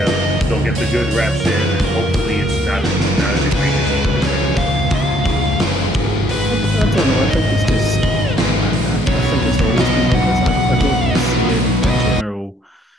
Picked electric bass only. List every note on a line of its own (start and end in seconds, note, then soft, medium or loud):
0.04 0.35 F#1 medium
0.40 0.71 C#2 medium
0.74 1.34 C#2 medium
1.43 1.74 F#2 medium
1.80 2.10 F2 medium
2.14 2.44 F#1 medium
2.48 2.79 C#2 medium
2.83 3.13 F#1 medium
3.17 3.52 C#2 medium
3.52 3.80 C#2 medium
3.86 4.14 C#2 medium
4.20 4.48 C#2 medium
4.56 4.84 C#2 medium
4.91 5.19 C#2 medium
5.25 5.53 C#2 medium
5.60 5.88 F#1 medium
5.94 6.22 G#1 medium
6.29 6.57 G#1 medium
6.64 6.91 G#1 medium
6.97 7.26 G#1 medium
7.33 7.61 G#1 medium
7.68 7.96 G#1 medium
8.02 8.30 G#1 medium
8.36 8.64 G#1 medium
8.70 8.99 A#1 medium
9.07 9.35 B1 medium
9.40 9.68 B1 medium
9.74 10.03 B1 medium
10.11 10.38 B1 medium
10.46 10.73 B1 loud
10.80 11.08 B1 medium
11.13 11.41 B1 loud
11.48 11.76 B1 medium
11.83 12.11 B1 medium
12.17 12.22 B1 medium